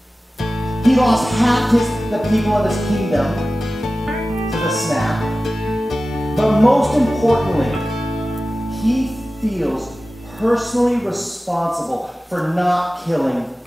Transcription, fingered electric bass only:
0.40 A1
1.31 A1
2.23 G#1
3.15 G#1
3.83 A1
5.00 A1
5.91 D2
6.83 D2
7.30 F#1
7.52 G#1
7.76 A1

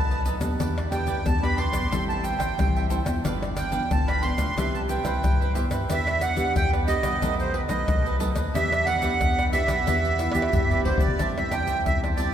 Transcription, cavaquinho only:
0.11 A4 B4 D#5
0.25 D#4 A4 B4 D#5
0.40 A4 B4 D#5
0.60 E4 G4 B4 D5
0.91 E4 G4 B4 D5
1.07 E4 G4 B4 D5
1.43 G4 B4 D5
1.57 E4 G4 B4 D5
1.73 G4 B4 D5
1.91 A4 C5 E5 G5
2.23 A4 C5 E5 G5
2.39 C5 E5 G5
2.76 C5 E5 G5
2.90 A4 C5 E5 G5
3.05 C5 E5 G5
3.24 D4 G4 B4 F5
3.56 D4 G4 B4 F5
3.71 D4 G4 B4 F5
4.08 G4 B4 F5
4.22 D4 G4 B4 F5
4.37 G4 B4 F5
4.56 G4 B4 C5 E5
4.88 G4 B4 C5 E5
5.04 B4 C5 E5
5.41 B4 C5 E5
5.54 G4 B4 C5 E5
5.70 B4 C5 E5
5.89 E4 G4 B4 D5
6.20 E4 G4 B4 D5
6.36 E4 G4 B4 D5
6.72 G4 B4 D5
6.87 E4 G4 B4 D5
7.03 G4 B4 D5
7.22 D#4 A4 B4 D#5
7.53 D#4 A4 B4 D#5
7.68 A4 B4 D#5
8.05 A4 B4 D#5
8.20 D#4 A4 B4 D#5
8.35 A4 B4 D#5
8.54 E4 G4 B4 D5
8.86 E4 G4 B4 D5
9.02 E4 G4 B4 D5
9.38 G4 B4 D5
9.52 E4 G4 B4 D5
9.67 G4 B4 D5
9.86 E4 G4 B4 D5
10.18 E4 G4 B4 D5
10.34 G4 B4 D5
10.70 G4 B4 D5
10.85 E4 G4 B4 D5
10.99 G4 B4 D5
11.19 G4 C5 E5 A5
11.51 G4 C5 E5 A5
11.66 G4 C5 E5 A5
12.03 C5 E5 A5
12.17 G4 C5 E5 A5

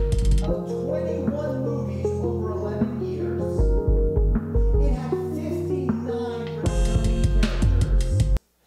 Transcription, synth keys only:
Already playing: A#4
0.51 C5
0.70 A#4
0.89 C5
1.08 A#4
1.47 C5
1.66 A#4
2.04 G#4
2.23 F4
2.43 F#4
2.62 G#4
3.01 F#4
3.20 F4
3.58 A#4
3.77 G#4
3.97 A#4
4.16 G#4
4.54 A#4
4.74 G#4
5.12 F#4
5.31 D#4
5.50 F4
5.70 F#4
6.08 A#4

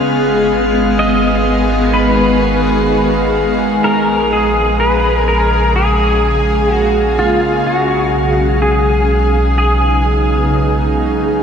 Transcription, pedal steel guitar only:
0.99 D#5
1.94 B4
3.84 A#4
4.33 G#4
4.80 B4
5.17 A#4
5.28 A#4
5.76 G#4
6.75 F#4
7.19 F4
7.66 F#4
8.62 G#4
9.58 G#4

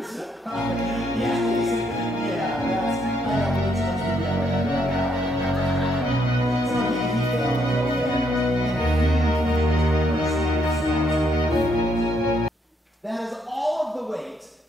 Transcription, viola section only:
0.52 A#4
0.76 A#4
0.98 A#4
1.21 A#4
1.44 A#4
1.68 A#4
1.91 A#4
2.13 A#4
2.36 A#4
2.58 A#4
2.82 A#4
3.05 A#4
3.29 A#4
3.51 A#4
3.75 A#4
3.97 A#4
4.20 A#4
4.43 A#4
4.66 A#4
4.89 A#4
5.13 A#4
5.35 A#4
5.57 A#4
5.81 A#4
6.05 B4
6.27 B4
6.51 B4
6.73 B4
6.95 B4
7.18 B4
7.40 B4
7.63 B4
7.86 B4
8.09 B4
8.32 B4
8.55 B4
8.78 A#4
8.99 A#4
9.22 A#4
9.46 A#4
9.68 A#4
9.92 A#4
10.14 A#4
10.37 A#4
10.60 A#4
10.82 A#4
11.06 A#4
11.29 A#4
11.52 A#4
11.75 A#4
11.97 A#4
12.20 A#4
12.43 A#4

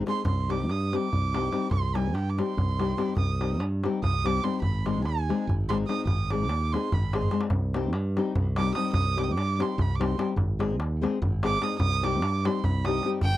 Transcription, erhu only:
0.09 C6
0.28 C6
0.50 D6
0.71 D#6
0.95 D6
1.72 C6
1.96 G#5
2.14 G5
2.30 D6
2.39 C6
3.18 D#6
4.03 D#6
4.25 D6
4.44 C6
4.62 B5
4.86 C6
5.05 G#5
5.69 C6
5.88 D#6
6.07 D#6
6.30 D6
6.72 C6
6.93 B5
7.15 C6
8.57 D6
8.75 D#6
8.94 D#6
9.18 D6
9.24 D#6
9.32 D6
9.62 C6
9.81 B5
9.95 D6
10.01 C6
11.45 D6
11.63 D#6
11.79 D#6
12.04 D6
12.45 C6
12.64 B5
12.85 D#6
13.24 G5

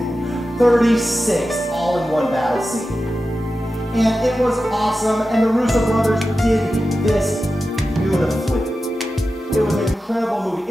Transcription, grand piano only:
0.81 A#4
1.50 D5
2.20 C5
2.55 G4
4.64 A4
5.34 E5
5.69 E5
6.39 F5
7.09 D5
8.14 C5

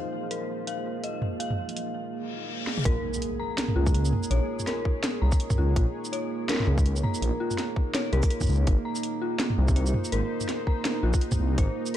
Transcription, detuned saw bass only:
2.85 A#1
3.76 C#2
4.30 A#1
5.22 C2
5.58 C#2
5.76 A#1
6.67 C#2
7.22 A#1
8.13 C2
8.49 C#2
8.67 G#1
9.58 C2
10.12 G#1
11.03 A#1
11.39 C2
11.58 G#1

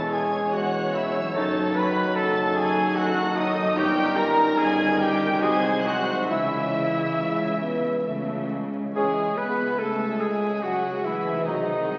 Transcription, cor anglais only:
1.35 C#5
3.78 C#5
5.42 D#5
6.32 E5
8.96 G#4
9.38 B4
9.79 A4
10.19 G#4
10.64 F#4
11.04 E4
11.45 D#4

